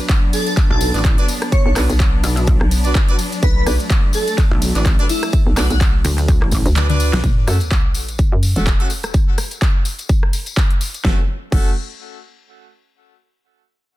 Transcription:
Already playing: F#3 B3 D4
0.09 kick, clap, closed hi-hat, ride, tambourine
0.33 A4, open hi-hat, ride, tambourine
0.47 closed hi-hat, tambourine
0.57 kick, clap, closed hi-hat, ride, tambourine
0.70 B1 A4
0.81 open hi-hat, ride, tambourine
0.94 A1 D4 F#4 B4 D5, closed hi-hat, tambourine
1.05 kick, clap, closed hi-hat, ride, tambourine
1.18 D4 F#4 B4 D5, closed hi-hat
1.28 open hi-hat, ride, tambourine
1.42 cross-stick, closed hi-hat, tambourine
1.52 C#5, kick, closed hi-hat, ride, tambourine
1.66 B1 C#5
1.76 B1 D4 F#4 B4 D5, cross-stick, clap, open hi-hat, ride, tambourine
1.89 B1, closed hi-hat, tambourine
2.00 kick, clap, closed hi-hat, ride, tambourine
2.23 B1, open hi-hat, ride, tambourine
2.37 closed hi-hat, tambourine
2.47 kick, closed hi-hat, ride, tambourine
2.61 B1, cross-stick
2.71 open hi-hat, ride, tambourine
2.84 D4 F#4 B4 D5, closed hi-hat, tambourine
2.95 kick, clap, closed hi-hat, ride, tambourine
3.09 D4 F#4 B4 D5, closed hi-hat
3.19 open hi-hat, ride, tambourine
3.32 closed hi-hat, tambourine
3.43 B1 A3 B4, kick, closed hi-hat, ride, tambourine
3.56 B4
3.66 B1 D4 F#4 B4 D5, cross-stick, open hi-hat, ride, tambourine
3.79 closed hi-hat, tambourine
3.90 kick, clap, closed hi-hat, ride, tambourine
4.13 A4, open hi-hat, ride, tambourine
4.28 closed hi-hat, tambourine
4.38 kick, clap, closed hi-hat, ride, tambourine
4.51 B1
4.62 open hi-hat, ride, tambourine
4.75 A1 D4 F#4 B4 D5, closed hi-hat, tambourine
4.86 kick, clap, closed hi-hat, ride, tambourine
4.99 D4 F#4 B4 D5, closed hi-hat
5.09 E4, open hi-hat, ride, tambourine
5.23 cross-stick, closed hi-hat, tambourine
5.32 kick, closed hi-hat, ride, tambourine
5.47 B1
5.56 B1 D4 F#4 B4 D5, cross-stick, clap, open hi-hat, ride, tambourine
5.70 B1 F#4, closed hi-hat, tambourine
5.80 kick, clap, closed hi-hat, ride, tambourine
6.04 D2, open hi-hat, ride, tambourine
6.18 closed hi-hat, tambourine
6.28 kick, closed hi-hat, ride, tambourine
6.42 A1, cross-stick
6.51 kick, open hi-hat, ride, tambourine
6.66 D2, closed hi-hat, tambourine
6.76 D4 F#4 B4 D5, clap, closed hi-hat, high tom, ride, tambourine
6.90 D4 F#4 B4 D5, closed hi-hat, high tom
7.00 open hi-hat, ride, tambourine
7.13 B1, snare, closed hi-hat, tambourine
7.24 F#1, kick, closed hi-hat, tambourine, sub drop
7.47 F#2 A3 C#4 F#4 A4, cross-stick, open hi-hat, tambourine
7.60 closed hi-hat, tambourine
7.71 kick, clap, closed hi-hat, tambourine
7.94 open hi-hat, tambourine
8.08 closed hi-hat, tambourine
8.18 kick, closed hi-hat, tambourine
8.32 F#2
8.43 open hi-hat, tambourine
8.56 E1 A3 C#4 F#4 A4, closed hi-hat, tambourine
8.67 kick, clap, closed hi-hat, tambourine
8.80 A3 C#4 F#4 A4, closed hi-hat
8.90 open hi-hat, tambourine
9.03 cross-stick, closed hi-hat, tambourine
9.14 kick, closed hi-hat, tambourine
9.38 cross-stick, open hi-hat, tambourine
9.51 closed hi-hat, tambourine
9.61 kick, clap, closed hi-hat, tambourine
9.85 open hi-hat, tambourine
9.99 closed hi-hat, tambourine
10.09 kick, closed hi-hat, tambourine
10.23 cross-stick
10.33 open hi-hat, tambourine
10.46 closed hi-hat, tambourine
10.57 kick, clap, closed hi-hat
10.71 closed hi-hat
10.81 open hi-hat, tambourine
10.94 closed hi-hat, tambourine
11.05 F#1 A3 C#4 F#4 A4, kick, snare
11.52 F#1 A3 C#4 F#4 A4, kick, crash

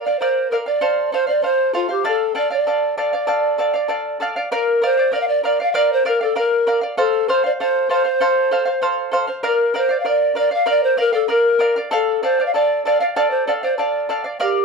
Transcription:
0.04 D5 F5
0.19 A#4 C5 D5 F5
0.50 A#4 D5 F5
0.66 D5 F5
0.81 A4 C5 F5
1.12 A4 C5 F5
1.27 C5 D5 F5
1.42 A4 C5 F5
1.73 F4 A4 C5 F5
1.89 G4 C5 F5
2.04 A4 D5 F5
2.35 A4 D5 F5
2.50 D5 F5
2.67 A4 D5 F5
2.98 A4 D5 F5
3.13 D5 F5
3.27 A4 D5 F5
3.58 A4 D5 F5
3.74 D5 F5
3.88 A4 D5 F5
4.20 A4 D5 F5
4.36 D5 F5
4.52 A#4 D5 F5
4.82 A#4 C5 D5 F5
4.97 D5 F5
5.12 A#4 D5 F5
5.20 F5
5.27 D5
5.43 A#4 D5 F5
5.60 D5 F5
5.72 A#4 D5 F5
5.92 C5
6.05 A#4 D5 F5
6.21 A4 D5 F5
6.36 A#4 D5 F5
6.67 A#4 D5 F5
6.81 D5 F5
6.97 A4 C5 F5
7.28 A4 C5 F5
7.44 C5 D5 F5
7.60 A4 C5 F5
7.89 A4 C5 F5
8.04 C5 F5
8.20 A4 C5 F5
8.51 A4 C5 F5
8.65 C5 F5
8.82 A4 C5 F5
9.12 A4 C5 F5
9.27 C5 F5
9.43 A#4 D5 F5
9.74 A#4 C5 D5 F5
9.89 D5 F5
9.99 F5
10.05 A#4 D5 F5
10.35 A#4 D5 F5
10.51 D5 F5
10.66 A#4 D5 F5
10.83 C5
10.97 A#4 D5 F5
11.13 A4 D5 F5
11.28 A#4 D5 F5
11.59 A#4 D5 F5
11.76 D5 F5
11.91 A4 D5 F5
12.23 A4 C5 D5 F5
12.40 D5 F5
12.46 F5
12.54 A4 D5 F5
12.85 A4 D5 F5
13.00 D5 F5
13.16 A4 D5 F5
13.30 C5
13.47 A4 D5 F5
13.62 C5 D5 F5
13.77 A4 D5 F5
14.09 A4 D5 F5
14.24 D5 F5
14.40 G4 A#4 D5 F5

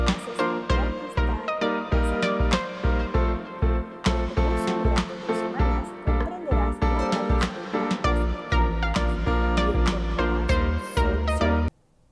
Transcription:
0.08 snare, clap
0.39 F3 A#3 D4 A#4 C5
0.69 G3 A#3 D#4 A#4 C5, kick
1.17 G3 A#3 D#4 A#4, kick
1.48 D#5
1.61 G3 A#3 D#4 A#4 D5
1.92 G3 A#3 D#4 A#4, kick
2.23 D5, snare
2.39 G3 A#3 D#4 A#4, kick
2.52 C5, snare, clap
2.83 G3 A#3 D#4 A#4, kick
3.14 F3 A3 C4 A4, kick
3.62 F3 A3 C4 A4, kick
4.05 F3 A3 C4 A4, kick, snare, clap
4.37 F3 A3 C4 A4, kick
4.67 snare
4.84 F3 A3 C4 A4, kick
4.97 snare, clap
5.28 F3 A3 C4 A4
5.59 G3 A#3 D4 A4, kick
6.07 G3 A#3 D4 A4, kick
6.21 cross-stick
6.51 G3 A#3 D4 A4, kick
6.82 G3 A#3 D4 A4 D5, kick
6.99 C5
7.12 A#4, snare
7.29 G3 A#3 D4 G4 A4, kick
7.42 cross-stick, snare, clap
7.73 G3 A#3 D4 A4
7.91 snare
8.04 A#1 F3 A#3 D4 A#4 D5, kick
8.52 A1 F3 A#3 D4 A#4, kick
8.83 F5
8.95 A1 F3 A#3 D4 A#4 D5, kick, snare, clap
9.26 A#1 F3 A#3 D4 A#4, kick
9.57 D5, snare
9.74 A1 F3 A#3 D4 A#4, kick
9.87 snare, clap
10.18 A#1 F3 A#3 D4 A#4 C5
10.49 D#2 G3 A#3 D#4 A#4 C5, kick
10.96 D2 G3 A#3 D#4 A#4, kick
11.28 D#5
11.41 D#2 G3 A#3 D#4 A#4 D5

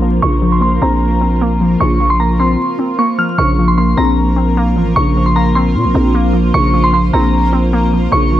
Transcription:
Already playing: A#1 A#3 C4 F4 A#4 C5 C6
0.02 F3
0.22 A#1 C#3 F4 C#6
0.42 F3
0.52 C6
0.61 A#3 C6
0.82 A#1 C4 A#5
1.21 C4
1.42 A#3
1.61 F3
1.80 A#1 C#3 C#6
2.00 F3
2.10 C6
2.20 A#3 A#5
2.39 C4 C6
2.79 C4
2.99 A#3 C#6
3.18 F3 F6
3.38 A#1 C#3 A#3 F4 A#4 C5 C#6
3.59 F3
3.68 C6
3.78 A#3 C6
3.97 A#1 C4 A#5
4.36 C4
4.57 A#3
4.76 A1 F3
4.96 A#1 C#3 C#6
5.16 F3
5.26 C6
5.36 A#3 A#5
5.55 C4 C6
5.75 A#2
5.85 A#1
5.95 A#1 C4
6.15 A#3
6.33 F3
6.54 A#1 C#3 A#4 C#6
6.74 F3
6.84 C6
6.93 A#3 C6
7.13 A#1 C4 A#5
7.53 C4
7.73 A#3
7.93 F3
8.12 A#1 C#3 C#6
8.32 F3

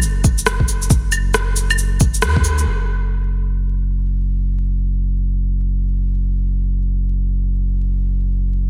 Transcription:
0.02 F#1, shaker
0.24 kick, cabasa
0.38 shaker
0.46 cross-stick, shaker
0.60 kick
0.68 cabasa
0.82 shaker
0.90 kick, shaker
1.12 cabasa, claves
1.34 cross-stick, shaker
1.56 cabasa, shaker
1.70 claves, shaker
1.78 shaker
2.00 kick, cabasa
2.14 shaker
2.22 E2, cross-stick, shaker
2.36 kick
2.44 D2, cabasa
2.58 shaker
2.67 F#1

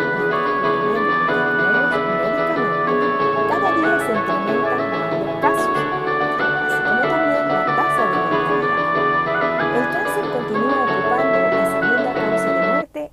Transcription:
Already playing: D4 G#4 B4 D5
0.00 E2 B2, pandeiro
0.16 B3 D4 G#4 B4 D5, pandeiro
0.30 E4 G#4 B4 C#5 D5, pandeiro
0.45 G#4 B4 D5, pandeiro
0.63 E2 E3 B3 D4 E4 G#4 B4 D5, pandeiro
0.79 B3 D4 G#4 B4 D5, pandeiro
0.94 D5, muted cavaquinho stroke, pandeiro
1.09 E2 G#4 B4 D5, pandeiro
1.27 E2 B2 B3 D4 E4 G#4 B4 D5 F#5, pandeiro
1.44 G#4 B4 D5, pandeiro
1.58 E4 G#4 B4 D5, pandeiro
1.73 E2 G#4 B4 D5, pandeiro
1.91 E2 E3 B3 D4 E4 G#4 B4 D5 E5, pandeiro
2.08 G#4 B4 D5, pandeiro
2.22 muted cavaquinho stroke, pandeiro
2.37 E2 G#4 B4 D5, pandeiro
2.56 E2 B2 B3 D4 G#4 D5, pandeiro
2.72 G#4 B4 D5, pandeiro
2.87 B3 D4 G#4 C#5, pandeiro
3.01 A#1 G#4 B4 D5, pandeiro
3.19 A1 A3 C#4 E4 G#4 A4 C#5 E5 G#5, pandeiro
3.35 C#4 E4 G#4 C#5 E5 G#5, pandeiro
3.49 D5, muted cavaquinho stroke, pandeiro
3.64 A1 C#5 E5 G#5, pandeiro
3.82 A1 E3 C#4 E4 G#4 A4 C#5 E5 F#5 G#5, pandeiro
3.99 C#5 E5 G#5, pandeiro
4.13 A4 C#5 E5 G#5, pandeiro
4.28 A1 C#5 E5 G#5, pandeiro
4.46 A1 A3 C#4 E4 G#4 A4 C#5 E5 G#5, pandeiro
4.63 C#5 D5 E5 G#5, pandeiro
4.77 E5, muted cavaquinho stroke, pandeiro
4.92 A1 C#5 E5 G#5, pandeiro
5.11 A1 E3 C#4 E4 G#4, pandeiro
5.27 C#5 E5 G#5, pandeiro
5.42 C#4 E4 G#4 C#5, pandeiro
5.57 E2 A3 D4 F#4 C#5 E5 G#5, pandeiro
5.75 D2 D3 D4 A4 D5 F#5, pandeiro
5.92 A3 D4 F#4 A4 D5 F#5, pandeiro
6.05 D5, muted cavaquinho stroke, pandeiro
6.20 D2 A4 D5 F#5, pandeiro
6.39 D2 A2 A3 D4 F#4 A4 D5 F#5, pandeiro
6.56 A4 D5 F#5, pandeiro
6.70 D4 A4 D5 F#5, pandeiro
6.85 D2 A4 D5 F#5, pandeiro
7.03 D2 D3 A3 D4 F#4 A4 D5 E5 F#5, pandeiro
7.19 A4 D5 F#5, pandeiro
7.34 muted cavaquinho stroke, pandeiro
7.49 D2 A4 D5 F#5, pandeiro
7.67 D2 A2 A3 D4 F#4 D5, pandeiro
7.84 A4 D5 F#5, pandeiro
7.98 A3 D4 F#4 C#5, pandeiro
8.13 B1 A4 D5 F#5, pandeiro
8.31 E2 E3 B3 D4 E4 G#4 B4 D5, pandeiro
8.48 B3 D4 G#4 B4 D5, pandeiro
8.62 D5, muted cavaquinho stroke, pandeiro
8.77 E2 G#4 B4 D5, pandeiro
8.95 E2 B2 B3 D4 E4 G#4 B4 D5, pandeiro
9.12 G#4 B4 D5, pandeiro
9.26 E4 G#4 B4 D5 E5, pandeiro
9.35 F#5
9.41 E2 G#4 B4 D5 E5, pandeiro
9.59 E2 E3 B3 D4 E4 G#4 B4 D5 G#5, pandeiro
9.75 G#4 B4 D5, pandeiro
9.90 muted cavaquinho stroke, pandeiro
10.05 E2 G#4 B4 D5, pandeiro
10.23 E2 B2 B3 D4 G#4, pandeiro
10.40 G#4 B4 D5, pandeiro
10.54 G#1 B3 D4 G#4 C#5, pandeiro
10.69 F#1 G#4 B4 D5, pandeiro
10.87 F#2 F#3 C#4 E4 F#4 A4 C#5 E5, pandeiro
11.04 C#4 E4 A4 C#5 E5, pandeiro
11.18 E5, muted cavaquinho stroke, pandeiro
11.33 F#2 A4 C#5 E5, pandeiro
11.52 F#2 C#3 C#4 E4 F#4 A4 C#5 E5, pandeiro
11.68 A4 C#5 E5, pandeiro
11.82 F#4 A4 C#5 E5 F#5, pandeiro
11.97 F#2 A4 C#5 E5, pandeiro
12.15 F#2 F#3 C#4 E4 F#4 A4 C#5 E5, pandeiro
12.32 A4 C#5 E5, pandeiro
12.46 muted cavaquinho stroke, pandeiro
12.61 F#2 A4 C#5 E5, pandeiro
12.80 F#2 C#3 C#4, pandeiro

